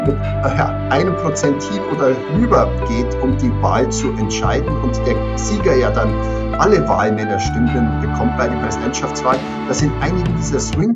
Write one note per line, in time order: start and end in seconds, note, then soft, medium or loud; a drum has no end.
0.00 3.71 G3 medium
0.00 3.72 D4 medium
0.00 0.50 E5 medium
0.05 2.33 G1 medium
0.05 3.72 G3 soft
0.05 3.72 E4 medium
0.50 1.42 D4 soft
0.50 0.94 E5 medium
0.96 1.89 G4 soft
0.96 1.45 D5 medium
1.43 2.34 D4 soft
1.43 2.81 B4 medium
1.90 2.80 G4 soft
2.36 3.25 B1 medium
2.36 3.27 D4 soft
2.81 3.72 G4 soft
2.81 3.71 B4 medium
3.28 3.75 G1 medium
3.28 3.74 D4 soft
3.74 4.40 A1 medium
3.74 7.41 A3 medium
3.74 4.66 A3 medium
3.74 7.41 C4 medium
3.74 7.42 G4 medium
3.74 4.69 A4 medium
4.21 5.12 E4 soft
4.44 4.66 B1 medium
4.66 5.56 A1 medium
4.66 5.58 A3 soft
4.66 5.59 C5 medium
5.14 6.05 E4 soft
5.60 6.95 A1 medium
5.60 6.51 A3 soft
5.60 6.55 C5 loud
6.07 6.97 E4 soft
6.53 7.43 A3 soft
6.53 7.01 E5 medium
6.99 7.44 E4 soft
6.99 7.25 F#5 medium
7.23 7.49 G5 medium
7.45 9.75 D2 medium
7.45 10.83 D3 medium
7.45 10.83 D4 medium
7.45 10.83 E4 medium
7.45 10.83 F#4 medium
7.45 10.83 A4 medium
7.45 10.27 F#5 loud
7.92 9.31 A3 soft
8.39 9.78 F#4 soft
8.86 10.70 A4 soft
9.32 10.25 A3 soft
9.32 snare medium
9.79 10.70 A1 medium
9.79 10.83 F#4 soft
9.79 high tom medium
10.02 high tom medium
10.26 10.83 A3 soft
10.26 mid tom medium
10.73 10.83 F#1 medium
10.73 10.83 A4 soft
10.73 floor tom medium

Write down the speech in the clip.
mit ja, einem Prozent hin oder rüber geht, um die Wahl zu entscheiden und der Sieger ja dann alle Wahlmännerstimmen bekommt bei den Präsidentschaftswahlen, dass in einigen dieser Swing